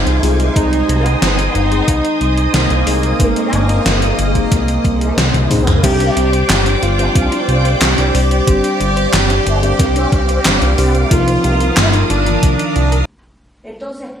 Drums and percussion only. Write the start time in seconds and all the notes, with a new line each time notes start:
0.07 closed hi-hat
0.23 open hi-hat
0.40 closed hi-hat
0.56 kick, closed hi-hat
0.73 closed hi-hat
0.89 closed hi-hat
1.06 closed hi-hat
1.22 snare, closed hi-hat
1.39 closed hi-hat
1.55 closed hi-hat
1.72 closed hi-hat
1.88 kick, closed hi-hat
2.05 closed hi-hat
2.21 closed hi-hat
2.38 closed hi-hat
2.54 snare, closed hi-hat
2.70 closed hi-hat
2.87 open hi-hat
3.03 closed hi-hat
3.20 kick, closed hi-hat
3.36 closed hi-hat
3.53 closed hi-hat
3.69 closed hi-hat
3.86 snare, closed hi-hat
4.02 closed hi-hat
4.19 closed hi-hat
4.35 kick, closed hi-hat
4.52 kick, snare, closed hi-hat
4.68 closed hi-hat
4.85 kick, closed hi-hat
5.01 closed hi-hat
5.18 snare, closed hi-hat
5.34 closed hi-hat, high tom
5.50 kick, open hi-hat, mid tom
5.67 closed hi-hat, mid tom
5.83 kick, closed hi-hat, crash
6.00 closed hi-hat
6.17 closed hi-hat
6.33 closed hi-hat
6.50 snare, clap, closed hi-hat
6.66 closed hi-hat
6.83 closed hi-hat
6.99 closed hi-hat
7.15 kick, closed hi-hat
7.32 closed hi-hat
7.49 closed hi-hat
7.65 closed hi-hat
7.82 snare, clap, closed hi-hat
7.98 closed hi-hat
8.15 open hi-hat
8.31 closed hi-hat
8.47 kick, closed hi-hat
8.64 closed hi-hat
8.81 closed hi-hat
8.97 closed hi-hat
9.13 snare, clap, closed hi-hat
9.30 closed hi-hat
9.47 closed hi-hat
9.63 closed hi-hat
9.79 kick, snare, closed hi-hat
9.96 closed hi-hat
10.12 kick, closed hi-hat
10.29 closed hi-hat
10.45 snare, clap, closed hi-hat
10.62 closed hi-hat
10.78 open hi-hat
10.95 closed hi-hat
11.11 kick, closed hi-hat
11.28 closed hi-hat
11.44 closed hi-hat
11.60 closed hi-hat
11.77 snare, clap, closed hi-hat
11.93 closed hi-hat
12.10 closed hi-hat
12.26 closed hi-hat
12.43 kick, closed hi-hat
12.59 closed hi-hat
12.76 closed hi-hat
12.92 closed hi-hat